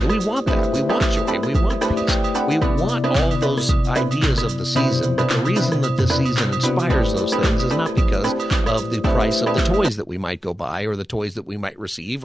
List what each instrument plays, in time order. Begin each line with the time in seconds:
Already playing: tine electric piano A3 E4 G4 B4 C5 D5
0.09 cross-stick, high agogo, shaker
0.21 shaker
0.36 shaker
0.47 tine electric piano A3 E4 G4 B4 C5 E5, synth stab C4 D4 G4 A4 B4, kick, high agogo, shaker
0.63 shaker
0.74 shaker
0.90 synth stab C4 D4 G4 A4 B4, cross-stick, high agogo
1.01 kick, clap, shaker
1.17 high agogo, shaker
1.27 synth stab C4 D4 G4 A4 B4, shaker
1.43 cross-stick, shaker
1.55 kick, high agogo, shaker
1.70 cross-stick, shaker
1.81 tine electric piano A3 E4 G4 B4 C5 D5, synth stab C4 D4 G4 A4 B4, cross-stick, shaker
1.97 high agogo, shaker
2.08 tine electric piano G5, kick, clap, shaker
2.24 high agogo, shaker
2.35 synth stab C4 D4 G4 A4 B4, tine electric piano F#5, shaker
2.51 shaker
2.61 tine electric piano C3 B3 E4 D5, synth stab C4 D4 E4 B4, kick, high agogo, shaker
2.78 shaker
2.89 shaker
3.04 synth stab C4 D4 E4 B4, cross-stick, high agogo
3.15 kick, clap, shaker
3.31 high agogo, shaker
3.42 synth stab C4 D4 E4 B4, shaker
3.58 cross-stick, shaker
3.69 kick, high agogo, shaker
3.84 shaker
3.95 synth stab C4 D4 E4 B4, cross-stick, shaker
4.11 high agogo, shaker
4.22 kick, clap, shaker
4.38 cross-stick, high agogo, shaker
4.49 shaker
4.65 shaker
4.75 tine electric piano B2 C3 E4 C5, synth stab C4 D4 E4 B4, high agogo, shaker
4.92 shaker
5.03 shaker
5.18 synth stab C4 D4 E4 B4, cross-stick, high agogo, shaker
5.30 clap, shaker
5.45 high agogo, shaker
5.56 synth stab C4 D4 E4 B4, shaker
5.72 cross-stick, shaker
5.83 high agogo, shaker
5.99 cross-stick, mid tom, shaker
6.10 synth stab C4 D4 E4 B4, cross-stick, shaker
6.25 high agogo, shaker
6.37 clap, shaker
6.52 high agogo, shaker
6.63 tine electric piano C3 B3 E4 F#4, synth stab C4 D4 E4 B4, shaker
6.79 shaker
6.89 tine electric piano A3 E4 G4 B4 C5 D5, synth stab C4 D4 G4 A4 B4, kick, high agogo, shaker
7.06 shaker
7.17 shaker
7.32 synth stab C4 D4 G4 A4 B4, cross-stick, high agogo
7.44 kick, clap, shaker
7.60 high agogo, shaker
7.70 synth stab C4 D4 G4 A4 B4, shaker
7.86 cross-stick, shaker
7.97 kick, high agogo, shaker
8.13 shaker
8.24 synth stab C4 D4 G4 A4 B4, cross-stick, shaker
8.40 high agogo, shaker
8.51 kick, clap, shaker
8.66 cross-stick, high agogo, shaker
8.78 shaker
8.93 shaker
9.04 tine electric piano A3 E4 G4 B4 C5 E5, synth stab C4 D4 G4 A4 B4, kick, high agogo, shaker
9.20 shaker
9.31 shaker
9.46 synth stab C4 D4 G4 A4 B4, cross-stick, high agogo
9.58 kick, clap, shaker
9.74 high agogo, shaker
9.85 synth stab C4 D4 G4 A4 B4, shaker